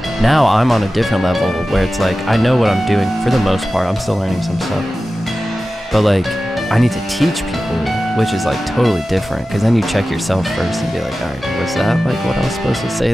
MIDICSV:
0, 0, Header, 1, 7, 480
1, 0, Start_track
1, 0, Tempo, 651466
1, 35, Time_signature, 4, 2, 24, 8
1, 9584, End_track
2, 0, Start_track
2, 0, Title_t, "Lead electric guitar"
2, 0, Program_c, 0, 29
2, 29, Note_on_c, 0, 76, 94
2, 483, Note_off_c, 0, 76, 0
2, 758, Note_on_c, 0, 73, 87
2, 992, Note_off_c, 0, 73, 0
2, 995, Note_on_c, 0, 74, 100
2, 1720, Note_off_c, 0, 74, 0
2, 1723, Note_on_c, 0, 76, 87
2, 1955, Note_on_c, 0, 78, 104
2, 1967, Note_off_c, 0, 76, 0
2, 2674, Note_on_c, 0, 76, 107
2, 2697, Note_off_c, 0, 78, 0
2, 3605, Note_off_c, 0, 76, 0
2, 3887, Note_on_c, 0, 76, 96
2, 4332, Note_off_c, 0, 76, 0
2, 4609, Note_on_c, 0, 73, 85
2, 4826, Note_off_c, 0, 73, 0
2, 4841, Note_on_c, 0, 74, 94
2, 5551, Note_off_c, 0, 74, 0
2, 5554, Note_on_c, 0, 76, 90
2, 5793, Note_on_c, 0, 78, 106
2, 5802, Note_off_c, 0, 76, 0
2, 6524, Note_on_c, 0, 76, 94
2, 6536, Note_off_c, 0, 78, 0
2, 7450, Note_off_c, 0, 76, 0
2, 7705, Note_on_c, 0, 76, 106
2, 8160, Note_off_c, 0, 76, 0
2, 8420, Note_on_c, 0, 73, 79
2, 8663, Note_off_c, 0, 73, 0
2, 8666, Note_on_c, 0, 74, 96
2, 9386, Note_off_c, 0, 74, 0
2, 9389, Note_on_c, 0, 76, 93
2, 9584, Note_off_c, 0, 76, 0
2, 9584, End_track
3, 0, Start_track
3, 0, Title_t, "Distorted electric guitar"
3, 0, Program_c, 1, 30
3, 28, Note_on_c, 1, 45, 97
3, 31, Note_on_c, 1, 52, 93
3, 37, Note_on_c, 1, 57, 107
3, 260, Note_off_c, 1, 45, 0
3, 266, Note_off_c, 1, 52, 0
3, 269, Note_off_c, 1, 57, 0
3, 752, Note_on_c, 1, 48, 96
3, 757, Note_on_c, 1, 55, 93
3, 761, Note_on_c, 1, 60, 101
3, 986, Note_off_c, 1, 48, 0
3, 989, Note_off_c, 1, 55, 0
3, 989, Note_on_c, 1, 45, 63
3, 991, Note_off_c, 1, 60, 0
3, 992, Note_on_c, 1, 52, 73
3, 1185, Note_off_c, 1, 45, 0
3, 1186, Note_off_c, 1, 52, 0
3, 1231, Note_on_c, 1, 55, 85
3, 1236, Note_on_c, 1, 62, 98
3, 1242, Note_on_c, 1, 67, 101
3, 1706, Note_off_c, 1, 55, 0
3, 1708, Note_on_c, 1, 45, 88
3, 1709, Note_off_c, 1, 62, 0
3, 1712, Note_off_c, 1, 67, 0
3, 1714, Note_on_c, 1, 52, 87
3, 1720, Note_on_c, 1, 57, 104
3, 2425, Note_off_c, 1, 45, 0
3, 2425, Note_off_c, 1, 57, 0
3, 2428, Note_off_c, 1, 52, 0
3, 2430, Note_on_c, 1, 50, 99
3, 2434, Note_on_c, 1, 57, 106
3, 2439, Note_on_c, 1, 62, 109
3, 2666, Note_off_c, 1, 50, 0
3, 2668, Note_off_c, 1, 57, 0
3, 2671, Note_off_c, 1, 62, 0
3, 3158, Note_on_c, 1, 45, 67
3, 3161, Note_on_c, 1, 52, 76
3, 3349, Note_off_c, 1, 45, 0
3, 3351, Note_off_c, 1, 52, 0
3, 3395, Note_on_c, 1, 48, 84
3, 3398, Note_on_c, 1, 55, 89
3, 3406, Note_on_c, 1, 60, 106
3, 3628, Note_off_c, 1, 48, 0
3, 3630, Note_off_c, 1, 55, 0
3, 3634, Note_off_c, 1, 60, 0
3, 3641, Note_on_c, 1, 45, 60
3, 3643, Note_on_c, 1, 52, 64
3, 3830, Note_off_c, 1, 45, 0
3, 3832, Note_off_c, 1, 52, 0
3, 3878, Note_on_c, 1, 45, 97
3, 3882, Note_on_c, 1, 52, 96
3, 3888, Note_on_c, 1, 57, 110
3, 4110, Note_off_c, 1, 45, 0
3, 4112, Note_off_c, 1, 52, 0
3, 4115, Note_off_c, 1, 57, 0
3, 4597, Note_on_c, 1, 48, 84
3, 4605, Note_on_c, 1, 55, 86
3, 4608, Note_on_c, 1, 60, 95
3, 4829, Note_off_c, 1, 48, 0
3, 4833, Note_off_c, 1, 55, 0
3, 4835, Note_off_c, 1, 60, 0
3, 4839, Note_on_c, 1, 45, 69
3, 4842, Note_on_c, 1, 52, 79
3, 5029, Note_off_c, 1, 45, 0
3, 5031, Note_off_c, 1, 52, 0
3, 5079, Note_on_c, 1, 55, 92
3, 5083, Note_on_c, 1, 62, 100
3, 5090, Note_on_c, 1, 67, 113
3, 5550, Note_off_c, 1, 55, 0
3, 5552, Note_off_c, 1, 62, 0
3, 5555, Note_off_c, 1, 67, 0
3, 5562, Note_on_c, 1, 45, 95
3, 5568, Note_on_c, 1, 52, 87
3, 5571, Note_on_c, 1, 57, 91
3, 6271, Note_off_c, 1, 45, 0
3, 6274, Note_off_c, 1, 52, 0
3, 6276, Note_off_c, 1, 57, 0
3, 6281, Note_on_c, 1, 50, 95
3, 6286, Note_on_c, 1, 57, 107
3, 6291, Note_on_c, 1, 62, 110
3, 6511, Note_off_c, 1, 50, 0
3, 6513, Note_off_c, 1, 57, 0
3, 6516, Note_off_c, 1, 62, 0
3, 6998, Note_on_c, 1, 45, 57
3, 7003, Note_on_c, 1, 52, 76
3, 7188, Note_off_c, 1, 45, 0
3, 7191, Note_off_c, 1, 52, 0
3, 7236, Note_on_c, 1, 48, 85
3, 7241, Note_on_c, 1, 55, 84
3, 7244, Note_on_c, 1, 60, 92
3, 7468, Note_off_c, 1, 48, 0
3, 7470, Note_off_c, 1, 55, 0
3, 7472, Note_off_c, 1, 60, 0
3, 7475, Note_on_c, 1, 45, 58
3, 7479, Note_on_c, 1, 52, 68
3, 7667, Note_off_c, 1, 45, 0
3, 7669, Note_off_c, 1, 52, 0
3, 7713, Note_on_c, 1, 45, 91
3, 7717, Note_on_c, 1, 52, 109
3, 7723, Note_on_c, 1, 57, 97
3, 7946, Note_off_c, 1, 45, 0
3, 7949, Note_off_c, 1, 52, 0
3, 7951, Note_off_c, 1, 57, 0
3, 8433, Note_on_c, 1, 48, 92
3, 8438, Note_on_c, 1, 55, 85
3, 8443, Note_on_c, 1, 60, 101
3, 8666, Note_off_c, 1, 48, 0
3, 8669, Note_off_c, 1, 55, 0
3, 8672, Note_off_c, 1, 60, 0
3, 8676, Note_on_c, 1, 45, 64
3, 8678, Note_on_c, 1, 52, 63
3, 8867, Note_off_c, 1, 45, 0
3, 8868, Note_off_c, 1, 52, 0
3, 8905, Note_on_c, 1, 55, 93
3, 8912, Note_on_c, 1, 62, 98
3, 8916, Note_on_c, 1, 67, 101
3, 9382, Note_off_c, 1, 55, 0
3, 9386, Note_off_c, 1, 62, 0
3, 9387, Note_on_c, 1, 45, 92
3, 9388, Note_off_c, 1, 67, 0
3, 9393, Note_on_c, 1, 52, 90
3, 9395, Note_on_c, 1, 57, 98
3, 9584, Note_off_c, 1, 45, 0
3, 9584, Note_off_c, 1, 52, 0
3, 9584, Note_off_c, 1, 57, 0
3, 9584, End_track
4, 0, Start_track
4, 0, Title_t, "Picked electric bass"
4, 0, Program_c, 2, 34
4, 34, Note_on_c, 2, 33, 90
4, 258, Note_off_c, 2, 33, 0
4, 755, Note_on_c, 2, 36, 78
4, 979, Note_off_c, 2, 36, 0
4, 992, Note_on_c, 2, 33, 80
4, 1217, Note_off_c, 2, 33, 0
4, 1228, Note_on_c, 2, 43, 86
4, 1683, Note_off_c, 2, 43, 0
4, 1714, Note_on_c, 2, 33, 88
4, 2406, Note_off_c, 2, 33, 0
4, 2431, Note_on_c, 2, 38, 92
4, 2657, Note_off_c, 2, 38, 0
4, 3150, Note_on_c, 2, 33, 84
4, 3376, Note_off_c, 2, 33, 0
4, 3389, Note_on_c, 2, 36, 106
4, 3616, Note_off_c, 2, 36, 0
4, 3630, Note_on_c, 2, 33, 86
4, 3856, Note_off_c, 2, 33, 0
4, 3876, Note_on_c, 2, 33, 83
4, 4099, Note_off_c, 2, 33, 0
4, 4600, Note_on_c, 2, 36, 82
4, 4821, Note_off_c, 2, 36, 0
4, 4838, Note_on_c, 2, 33, 80
4, 5060, Note_off_c, 2, 33, 0
4, 5070, Note_on_c, 2, 43, 98
4, 5523, Note_off_c, 2, 43, 0
4, 5558, Note_on_c, 2, 33, 101
4, 6247, Note_off_c, 2, 33, 0
4, 6270, Note_on_c, 2, 38, 95
4, 6495, Note_off_c, 2, 38, 0
4, 6994, Note_on_c, 2, 33, 76
4, 7217, Note_off_c, 2, 33, 0
4, 7231, Note_on_c, 2, 36, 99
4, 7456, Note_off_c, 2, 36, 0
4, 7469, Note_on_c, 2, 33, 78
4, 7695, Note_off_c, 2, 33, 0
4, 7712, Note_on_c, 2, 33, 88
4, 7937, Note_off_c, 2, 33, 0
4, 8429, Note_on_c, 2, 36, 87
4, 8655, Note_off_c, 2, 36, 0
4, 8670, Note_on_c, 2, 33, 78
4, 8895, Note_off_c, 2, 33, 0
4, 8902, Note_on_c, 2, 43, 86
4, 9358, Note_off_c, 2, 43, 0
4, 9391, Note_on_c, 2, 33, 101
4, 9584, Note_off_c, 2, 33, 0
4, 9584, End_track
5, 0, Start_track
5, 0, Title_t, "Muted distorted electric guitar strokes"
5, 269, Note_on_c, 9, 29, 58
5, 342, Note_off_c, 9, 29, 0
5, 4119, Note_on_c, 9, 29, 64
5, 4193, Note_off_c, 9, 29, 0
5, 7959, Note_on_c, 9, 29, 64
5, 8033, Note_off_c, 9, 29, 0
5, 9584, End_track
6, 0, Start_track
6, 0, Title_t, "Muted picked electric bass strokes"
6, 270, Note_on_c, 9, 29, 38
6, 343, Note_off_c, 9, 29, 0
6, 4118, Note_on_c, 9, 29, 40
6, 4192, Note_off_c, 9, 29, 0
6, 7946, Note_on_c, 9, 29, 37
6, 8020, Note_off_c, 9, 29, 0
6, 9584, End_track
7, 0, Start_track
7, 0, Title_t, "Drums"
7, 34, Note_on_c, 9, 36, 101
7, 37, Note_on_c, 9, 49, 108
7, 108, Note_off_c, 9, 36, 0
7, 111, Note_off_c, 9, 49, 0
7, 276, Note_on_c, 9, 46, 66
7, 350, Note_off_c, 9, 46, 0
7, 515, Note_on_c, 9, 38, 104
7, 515, Note_on_c, 9, 46, 64
7, 588, Note_off_c, 9, 38, 0
7, 588, Note_off_c, 9, 46, 0
7, 755, Note_on_c, 9, 36, 103
7, 756, Note_on_c, 9, 46, 53
7, 828, Note_off_c, 9, 36, 0
7, 829, Note_off_c, 9, 46, 0
7, 995, Note_on_c, 9, 36, 101
7, 995, Note_on_c, 9, 46, 79
7, 1069, Note_off_c, 9, 36, 0
7, 1069, Note_off_c, 9, 46, 0
7, 1235, Note_on_c, 9, 46, 57
7, 1308, Note_off_c, 9, 46, 0
7, 1476, Note_on_c, 9, 38, 114
7, 1476, Note_on_c, 9, 46, 85
7, 1550, Note_off_c, 9, 38, 0
7, 1550, Note_off_c, 9, 46, 0
7, 1600, Note_on_c, 9, 38, 32
7, 1673, Note_off_c, 9, 38, 0
7, 1716, Note_on_c, 9, 46, 62
7, 1717, Note_on_c, 9, 36, 116
7, 1790, Note_off_c, 9, 36, 0
7, 1790, Note_off_c, 9, 46, 0
7, 1957, Note_on_c, 9, 36, 97
7, 1958, Note_on_c, 9, 46, 80
7, 2031, Note_off_c, 9, 36, 0
7, 2032, Note_off_c, 9, 46, 0
7, 2199, Note_on_c, 9, 46, 63
7, 2273, Note_off_c, 9, 46, 0
7, 2438, Note_on_c, 9, 38, 102
7, 2438, Note_on_c, 9, 46, 86
7, 2511, Note_off_c, 9, 38, 0
7, 2511, Note_off_c, 9, 46, 0
7, 2682, Note_on_c, 9, 46, 67
7, 2755, Note_off_c, 9, 46, 0
7, 2918, Note_on_c, 9, 46, 100
7, 2919, Note_on_c, 9, 36, 121
7, 2991, Note_off_c, 9, 46, 0
7, 2993, Note_off_c, 9, 36, 0
7, 3158, Note_on_c, 9, 46, 68
7, 3232, Note_off_c, 9, 46, 0
7, 3396, Note_on_c, 9, 38, 116
7, 3396, Note_on_c, 9, 46, 86
7, 3470, Note_off_c, 9, 38, 0
7, 3470, Note_off_c, 9, 46, 0
7, 3640, Note_on_c, 9, 46, 70
7, 3714, Note_off_c, 9, 46, 0
7, 3878, Note_on_c, 9, 57, 106
7, 3879, Note_on_c, 9, 36, 90
7, 3952, Note_off_c, 9, 57, 0
7, 3953, Note_off_c, 9, 36, 0
7, 4118, Note_on_c, 9, 46, 67
7, 4192, Note_off_c, 9, 46, 0
7, 4356, Note_on_c, 9, 38, 102
7, 4356, Note_on_c, 9, 46, 78
7, 4430, Note_off_c, 9, 38, 0
7, 4430, Note_off_c, 9, 46, 0
7, 4600, Note_on_c, 9, 36, 115
7, 4603, Note_on_c, 9, 46, 58
7, 4674, Note_off_c, 9, 36, 0
7, 4676, Note_off_c, 9, 46, 0
7, 4840, Note_on_c, 9, 36, 104
7, 4840, Note_on_c, 9, 46, 94
7, 4914, Note_off_c, 9, 36, 0
7, 4914, Note_off_c, 9, 46, 0
7, 5082, Note_on_c, 9, 46, 67
7, 5156, Note_off_c, 9, 46, 0
7, 5316, Note_on_c, 9, 38, 121
7, 5316, Note_on_c, 9, 46, 81
7, 5389, Note_off_c, 9, 38, 0
7, 5389, Note_off_c, 9, 46, 0
7, 5557, Note_on_c, 9, 46, 65
7, 5559, Note_on_c, 9, 36, 117
7, 5630, Note_off_c, 9, 46, 0
7, 5633, Note_off_c, 9, 36, 0
7, 5798, Note_on_c, 9, 46, 75
7, 5799, Note_on_c, 9, 36, 105
7, 5872, Note_off_c, 9, 46, 0
7, 5873, Note_off_c, 9, 36, 0
7, 6040, Note_on_c, 9, 46, 64
7, 6114, Note_off_c, 9, 46, 0
7, 6276, Note_on_c, 9, 38, 100
7, 6276, Note_on_c, 9, 46, 77
7, 6350, Note_off_c, 9, 38, 0
7, 6350, Note_off_c, 9, 46, 0
7, 6519, Note_on_c, 9, 46, 66
7, 6593, Note_off_c, 9, 46, 0
7, 6756, Note_on_c, 9, 46, 91
7, 6757, Note_on_c, 9, 36, 109
7, 6829, Note_off_c, 9, 46, 0
7, 6831, Note_off_c, 9, 36, 0
7, 6997, Note_on_c, 9, 46, 67
7, 7070, Note_off_c, 9, 46, 0
7, 7238, Note_on_c, 9, 38, 126
7, 7238, Note_on_c, 9, 46, 89
7, 7312, Note_off_c, 9, 38, 0
7, 7312, Note_off_c, 9, 46, 0
7, 7475, Note_on_c, 9, 46, 66
7, 7548, Note_off_c, 9, 46, 0
7, 7713, Note_on_c, 9, 49, 107
7, 7714, Note_on_c, 9, 36, 109
7, 7787, Note_off_c, 9, 49, 0
7, 7788, Note_off_c, 9, 36, 0
7, 7953, Note_on_c, 9, 46, 66
7, 8027, Note_off_c, 9, 46, 0
7, 8191, Note_on_c, 9, 38, 104
7, 8191, Note_on_c, 9, 46, 81
7, 8265, Note_off_c, 9, 38, 0
7, 8265, Note_off_c, 9, 46, 0
7, 8433, Note_on_c, 9, 36, 111
7, 8436, Note_on_c, 9, 46, 60
7, 8507, Note_off_c, 9, 36, 0
7, 8510, Note_off_c, 9, 46, 0
7, 8673, Note_on_c, 9, 36, 99
7, 8674, Note_on_c, 9, 46, 80
7, 8746, Note_off_c, 9, 36, 0
7, 8748, Note_off_c, 9, 46, 0
7, 8918, Note_on_c, 9, 46, 63
7, 8991, Note_off_c, 9, 46, 0
7, 9158, Note_on_c, 9, 38, 110
7, 9158, Note_on_c, 9, 46, 87
7, 9232, Note_off_c, 9, 38, 0
7, 9232, Note_off_c, 9, 46, 0
7, 9393, Note_on_c, 9, 36, 126
7, 9397, Note_on_c, 9, 46, 65
7, 9467, Note_off_c, 9, 36, 0
7, 9470, Note_off_c, 9, 46, 0
7, 9584, End_track
0, 0, End_of_file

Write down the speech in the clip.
now i'm on a different level where it's like i know what i'm doing for the most part i'm still learning some stuff but like I need to teach people, which is like totally different because then you check yourself first and be like, all right, was that like what I was supposed to say